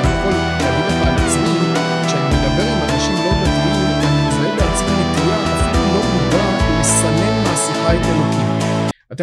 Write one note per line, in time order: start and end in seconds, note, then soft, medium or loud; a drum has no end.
0.03 0.59 E2 loud
0.03 0.15 E2 loud
0.03 0.60 B2 loud
0.03 0.61 E3 loud
0.03 0.61 G3 loud
0.03 0.61 B3 loud
0.03 0.62 E4 loud
0.03 0.60 G4 loud
0.03 0.61 F#5 loud
0.03 kick loud
0.03 crash loud
0.03 shaker medium
0.19 shaker soft
0.31 0.76 E2 medium
0.31 ride medium
0.31 shaker medium
0.60 0.88 E2 medium
0.60 0.88 B2 medium
0.60 0.90 E3 medium
0.60 0.89 G3 loud
0.60 0.90 B3 loud
0.60 0.91 E4 loud
0.60 0.88 G4 medium
0.60 1.19 G5 loud
0.60 snare loud
0.60 ride medium
0.60 shaker loud
0.74 shaker soft
0.89 1.00 E2 medium
0.89 1.16 E2 medium
0.89 1.16 B2 medium
0.89 1.17 E3 medium
0.89 1.17 G3 loud
0.89 1.17 B3 medium
0.89 1.19 E4 loud
0.89 1.17 G4 medium
0.89 ride medium
0.89 shaker medium
1.03 1.14 E2 medium
1.03 kick loud
1.03 shaker soft
1.17 1.73 E2 loud
1.17 1.40 E2 loud
1.17 1.73 B2 loud
1.17 1.74 E3 loud
1.17 1.74 G3 loud
1.17 1.74 B3 loud
1.17 1.76 E4 loud
1.17 1.75 G4 loud
1.17 1.77 E5 loud
1.17 kick loud
1.17 ride loud
1.17 shaker medium
1.46 2.13 E3 loud
1.46 ride medium
1.46 shaker medium
1.61 snare soft
1.61 shaker soft
1.74 2.00 E2 medium
1.74 2.01 B2 medium
1.74 2.02 E3 loud
1.74 2.02 G3 medium
1.74 2.02 B3 medium
1.74 2.03 E4 medium
1.74 2.03 G4 loud
1.74 2.03 F#5 loud
1.74 snare loud
1.74 ride loud
1.74 shaker medium
2.01 2.29 E2 medium
2.01 2.29 B2 medium
2.01 2.30 E3 medium
2.01 2.30 G3 medium
2.01 2.30 B3 loud
2.01 2.31 E4 medium
2.01 2.31 G4 loud
2.01 2.31 E5 medium
2.01 ride medium
2.01 shaker medium
2.30 3.10 D2 medium
2.30 2.87 D3 loud
2.30 2.87 A3 loud
2.30 2.88 D4 loud
2.30 2.89 E4 loud
2.30 2.88 A4 loud
2.30 2.91 G5 loud
2.30 kick loud
2.30 ride loud
2.30 shaker medium
2.45 shaker soft
2.60 ride medium
2.60 shaker medium
2.88 3.16 D3 medium
2.88 3.16 A3 medium
2.88 3.17 D4 medium
2.88 3.18 E4 medium
2.88 3.17 A4 loud
2.88 3.48 A5 loud
2.88 snare loud
2.88 ride loud
2.88 shaker medium
3.02 shaker soft
3.16 3.45 D3 medium
3.16 3.45 A3 loud
3.16 3.45 D4 loud
3.16 3.47 E4 medium
3.16 3.45 A4 medium
3.16 ride medium
3.16 shaker medium
3.30 3.42 D2 medium
3.30 kick medium
3.30 shaker soft
3.45 4.35 D2 loud
3.45 4.01 D3 medium
3.45 4.02 A3 loud
3.45 4.02 D4 loud
3.45 4.04 E4 loud
3.45 4.03 A4 loud
3.45 4.03 G5 loud
3.45 kick medium
3.45 ride loud
3.45 shaker medium
3.73 ride medium
3.73 shaker medium
3.86 snare soft
3.86 shaker soft
4.00 4.30 D3 medium
4.00 4.30 A3 medium
4.00 4.30 D4 medium
4.00 4.32 E4 loud
4.00 4.31 A4 medium
4.00 4.31 A5 loud
4.00 snare loud
4.00 ride loud
4.00 shaker medium
4.30 4.58 D3 medium
4.30 4.58 A3 loud
4.30 4.58 D4 medium
4.30 4.61 E4 loud
4.30 4.58 A4 medium
4.30 4.60 B4 medium
4.30 ride medium
4.30 shaker medium
4.58 5.14 E2 medium
4.58 4.71 E2 medium
4.58 5.14 B2 loud
4.58 5.16 E3 loud
4.58 5.16 G3 loud
4.58 5.16 B3 loud
4.58 5.17 E4 loud
4.58 5.16 G4 loud
4.58 5.18 D5 loud
4.58 kick loud
4.58 ride loud
4.58 shaker medium
4.73 shaker soft
4.87 5.33 E2 loud
4.87 ride medium
4.87 shaker medium
5.15 5.43 E2 loud
5.15 5.43 B2 medium
5.15 5.44 E3 medium
5.15 5.44 G3 medium
5.15 5.45 B3 medium
5.15 5.46 E4 loud
5.15 5.45 G4 loud
5.15 5.73 E5 loud
5.15 snare loud
5.15 ride loud
5.15 shaker medium
5.31 shaker soft
5.44 5.72 E2 medium
5.44 5.56 E2 medium
5.44 5.72 B2 medium
5.44 5.72 E3 medium
5.44 5.73 G3 loud
5.44 5.73 B3 loud
5.44 5.74 E4 medium
5.44 5.74 G4 loud
5.44 ride medium
5.44 shaker medium
5.59 5.71 E2 medium
5.59 kick medium
5.59 shaker soft
5.73 6.28 E2 loud
5.73 5.96 E2 loud
5.73 6.29 B2 loud
5.73 6.30 E3 loud
5.73 6.30 G3 loud
5.73 6.30 B3 loud
5.73 6.31 E4 loud
5.73 6.32 G4 loud
5.73 6.33 D5 loud
5.73 kick loud
5.73 ride loud
5.73 shaker medium
6.02 6.48 B1 medium
6.02 ride medium
6.02 shaker medium
6.16 snare soft
6.16 shaker soft
6.30 6.57 E2 medium
6.30 6.58 B2 medium
6.30 6.58 E3 medium
6.30 6.58 G3 medium
6.30 6.58 B3 loud
6.30 6.58 E4 loud
6.30 6.59 G4 medium
6.30 6.91 C#5 loud
6.30 snare loud
6.30 ride loud
6.30 shaker medium
6.58 7.50 A1 loud
6.58 6.86 A2 medium
6.58 6.87 E3 loud
6.58 6.87 A3 loud
6.58 6.87 C#4 loud
6.58 6.87 E4 loud
6.58 6.89 A4 loud
6.58 kick loud
6.58 ride medium
6.58 shaker medium
6.87 7.43 A2 loud
6.87 7.44 E3 loud
6.87 7.44 A3 loud
6.87 7.44 C#4 loud
6.87 7.44 E4 loud
6.87 8.61 A4 loud
6.87 7.45 A4 loud
6.87 ride loud
6.87 shaker medium
7.02 shaker soft
7.16 ride medium
7.16 shaker medium
7.44 7.72 A2 medium
7.44 7.72 E3 medium
7.44 7.73 A3 medium
7.44 7.73 C#4 medium
7.44 7.74 E4 loud
7.44 7.74 A4 medium
7.44 snare loud
7.44 ride loud
7.44 shaker loud
7.61 shaker soft
7.73 8.01 A2 medium
7.73 8.02 E3 medium
7.73 8.02 A3 medium
7.73 8.03 C#4 medium
7.73 8.03 E4 medium
7.73 8.03 A4 medium
7.73 ride medium
7.73 shaker medium
7.89 8.00 A1 medium
7.89 kick medium
7.89 shaker soft
8.02 8.91 A1 loud
8.02 8.59 A2 loud
8.02 8.59 E3 loud
8.02 8.60 A3 loud
8.02 8.60 C#4 loud
8.02 8.61 E4 loud
8.02 8.60 A4 loud
8.02 ride loud
8.02 shaker loud
8.32 ride medium
8.32 shaker medium
8.47 shaker soft
8.60 8.87 A2 medium
8.60 8.88 E3 medium
8.60 8.89 A3 loud
8.60 8.89 C#4 loud
8.60 8.89 E4 medium
8.60 8.89 A4 medium
8.60 ride loud
8.60 shaker medium
8.75 shaker soft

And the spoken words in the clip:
אני יכול להגיד לך על עצמי כשאני מדבר עם אנשים לא דתיים אני מזהה בעצמי נטייה אפילו לא מודעת לסנן מהשיחה את אלוקים. אתה